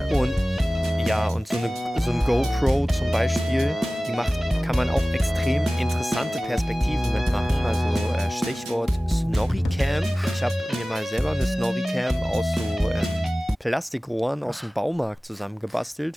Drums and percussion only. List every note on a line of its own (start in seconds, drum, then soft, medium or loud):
0.14 kick medium
0.14 closed hi-hat medium
0.37 kick medium
0.37 closed hi-hat medium
0.60 kick loud
0.60 closed hi-hat medium
0.83 snare soft
0.83 closed hi-hat medium
1.06 snare loud
1.06 closed hi-hat medium
1.29 closed hi-hat medium
1.52 snare medium
1.52 closed hi-hat medium
1.76 closed hi-hat medium
1.98 kick loud
1.98 closed hi-hat medium
2.21 kick medium
2.21 closed hi-hat medium
2.44 closed hi-hat medium
2.66 kick medium
2.66 snare soft
2.66 closed hi-hat medium
2.89 kick loud
2.89 closed hi-hat medium
3.13 closed hi-hat medium
3.36 snare loud
3.36 closed hi-hat medium
3.59 closed hi-hat medium
3.82 snare loud
3.82 closed hi-hat medium
4.05 closed hi-hat medium
4.28 kick loud
4.28 closed hi-hat medium
4.51 kick medium
4.51 closed hi-hat medium
4.73 kick loud
4.73 closed hi-hat medium
4.96 kick medium
4.96 snare soft
4.96 closed hi-hat medium
5.20 kick loud
5.20 closed hi-hat medium
5.43 closed hi-hat medium
5.66 snare loud
5.66 closed hi-hat medium
5.89 closed hi-hat medium
6.12 snare loud
6.12 closed hi-hat medium
6.35 closed hi-hat medium
6.58 kick loud
6.58 closed hi-hat medium
6.81 kick medium
6.81 closed hi-hat medium
7.04 closed hi-hat medium
7.26 kick medium
7.26 closed hi-hat medium
7.49 kick loud
7.49 closed hi-hat medium
7.73 closed hi-hat medium
7.96 snare loud
7.96 closed hi-hat medium
8.19 closed hi-hat medium
8.42 snare loud
8.42 closed hi-hat medium
8.65 snare soft
8.65 closed hi-hat medium
8.88 kick loud
8.88 closed hi-hat medium
9.11 kick medium
9.11 closed hi-hat medium
9.33 kick loud
9.33 snare medium
9.50 mid tom medium
9.65 floor tom medium
9.80 kick loud
9.80 closed hi-hat medium
10.04 snare soft
10.04 closed hi-hat medium
10.27 snare loud
10.27 closed hi-hat medium
10.50 closed hi-hat medium
10.73 snare medium
10.73 closed hi-hat medium
10.95 closed hi-hat medium
11.18 kick medium
11.18 closed hi-hat medium
11.41 kick medium
11.41 snare soft
11.41 closed hi-hat medium
11.63 closed hi-hat medium
11.87 closed hi-hat medium
12.10 kick loud
12.10 closed hi-hat medium
12.33 closed hi-hat medium
12.57 snare loud
12.57 closed hi-hat medium
12.80 kick medium
12.80 closed hi-hat soft
13.03 snare loud
13.03 closed hi-hat medium
13.26 closed hi-hat soft
13.49 kick loud
13.49 closed hi-hat medium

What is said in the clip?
Ja. Und ja, und so, eine, so ein GoPro zum Beispiel, die macht, kann man auch extrem interessante Perspektiven mitmachen. Also äh, Stichwort Snorri-Cam. Ich habe mir mal selber eine Snorri-Cam aus so ähm, Plastikrohren aus dem Baumarkt zusammengebastelt